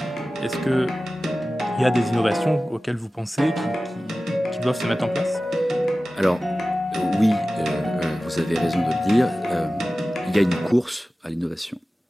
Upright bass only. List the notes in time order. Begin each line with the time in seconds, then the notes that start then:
0.00 F2
0.35 F2
0.53 D#2
1.42 A#1
1.95 F1
2.31 F2
3.38 A#1
3.55 A#1
4.27 A#1
4.80 G#1
5.69 D#2
6.23 D#2
7.12 A#1
7.66 D#2
8.55 A#1
9.09 G#1
9.98 D#2
10.51 G#1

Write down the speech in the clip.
Est-ce que il y a des innovations auxquelles vous pensez qui, qui, doivent se mettre en place? Alors oui, vous avez raison de le dire. il y a une course à l'innovation.